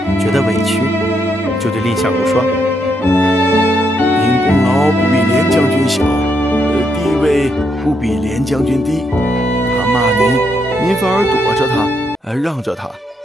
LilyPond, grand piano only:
\new Staff \with { instrumentName = "Grand piano" } { \time 6/8 \key g \major \tempo 4. = 39 g,8 a8 a'8 c'8 a'8 c'8 | fis,8 a8 <d' a'>8 g,8 b8 <d' g'>8 | d,8 a8 <d' g'>8 d,8 a8 <d' fis'>8 | b,,8 b8 g'8 b'8 g'8 d'8 | }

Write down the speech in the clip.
觉得委屈，就对蔺相如说：“您功劳不比廉将军小，呃，地位不比廉将军低。他骂您，您反而躲着他，呃，让着他，